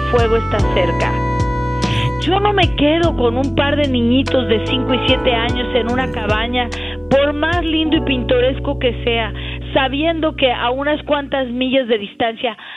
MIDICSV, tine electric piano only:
0, 0, Header, 1, 2, 480
1, 0, Start_track
1, 0, Key_signature, 2, "minor"
1, 0, Tempo, 816327
1, 348, Time_signature, 6, 3, 24, 8
1, 7365, End_track
2, 0, Start_track
2, 0, Title_t, "Tine electric piano"
2, 0, Program_c, 0, 4
2, 0, Control_c, 0, 64, 127
2, 0, Note_on_c, 0, 60, 71
2, 0, Note_on_c, 0, 62, 63
2, 0, Note_on_c, 0, 64, 67
2, 0, Note_on_c, 0, 67, 63
2, 0, Note_on_c, 0, 71, 82
2, 314, Note_off_c, 0, 60, 0
2, 321, Note_off_c, 0, 62, 0
2, 327, Note_off_c, 0, 64, 0
2, 329, Note_on_c, 0, 57, 74
2, 331, Note_off_c, 0, 67, 0
2, 337, Note_off_c, 0, 71, 0
2, 343, Note_on_c, 0, 62, 63
2, 354, Control_c, 0, 64, 0
2, 356, Note_on_c, 0, 64, 62
2, 367, Note_on_c, 0, 66, 65
2, 379, Note_on_c, 0, 72, 63
2, 402, Note_off_c, 0, 72, 0
2, 416, Note_on_c, 0, 73, 75
2, 456, Control_c, 0, 64, 127
2, 1755, Note_off_c, 0, 57, 0
2, 1762, Note_off_c, 0, 62, 0
2, 1768, Note_off_c, 0, 64, 0
2, 1774, Note_off_c, 0, 66, 0
2, 1793, Note_on_c, 0, 56, 48
2, 1795, Control_c, 0, 64, 0
2, 1795, Note_on_c, 0, 57, 45
2, 1795, Note_on_c, 0, 59, 45
2, 1797, Note_on_c, 0, 64, 54
2, 1798, Note_off_c, 0, 73, 0
2, 1908, Control_c, 0, 64, 127
2, 2487, Note_off_c, 0, 56, 0
2, 2488, Note_off_c, 0, 57, 0
2, 2488, Note_off_c, 0, 59, 0
2, 2489, Note_off_c, 0, 64, 0
2, 2511, Note_on_c, 0, 71, 87
2, 2515, Note_on_c, 0, 64, 64
2, 2618, Note_off_c, 0, 71, 0
2, 2621, Note_off_c, 0, 64, 0
2, 2750, Note_on_c, 0, 69, 77
2, 2757, Note_on_c, 0, 61, 60
2, 2864, Note_off_c, 0, 61, 0
2, 2867, Note_off_c, 0, 69, 0
2, 2874, Note_on_c, 0, 69, 82
2, 2875, Note_on_c, 0, 61, 66
2, 2927, Note_off_c, 0, 69, 0
2, 2928, Note_off_c, 0, 61, 0
2, 2993, Note_on_c, 0, 63, 64
2, 2994, Note_on_c, 0, 71, 79
2, 3099, Note_off_c, 0, 63, 0
2, 3100, Note_off_c, 0, 71, 0
2, 3228, Note_on_c, 0, 55, 46
2, 3230, Note_on_c, 0, 57, 41
2, 3232, Note_on_c, 0, 62, 58
2, 3234, Control_c, 0, 64, 0
2, 3234, Note_on_c, 0, 71, 73
2, 3235, Note_on_c, 0, 66, 53
2, 3325, Control_c, 0, 64, 127
2, 3547, Note_off_c, 0, 55, 0
2, 3548, Note_off_c, 0, 57, 0
2, 3551, Note_off_c, 0, 66, 0
2, 4167, Note_off_c, 0, 71, 0
2, 4168, Note_off_c, 0, 62, 0
2, 4619, Note_on_c, 0, 59, 61
2, 4640, Note_on_c, 0, 62, 57
2, 4666, Note_on_c, 0, 66, 58
2, 4675, Control_c, 0, 64, 0
2, 4691, Note_on_c, 0, 69, 56
2, 4714, Note_on_c, 0, 73, 68
2, 4780, Control_c, 0, 64, 127
2, 6809, Note_off_c, 0, 59, 0
2, 6830, Note_off_c, 0, 62, 0
2, 6856, Note_off_c, 0, 66, 0
2, 6881, Note_off_c, 0, 69, 0
2, 6904, Note_off_c, 0, 73, 0
2, 7365, End_track
0, 0, End_of_file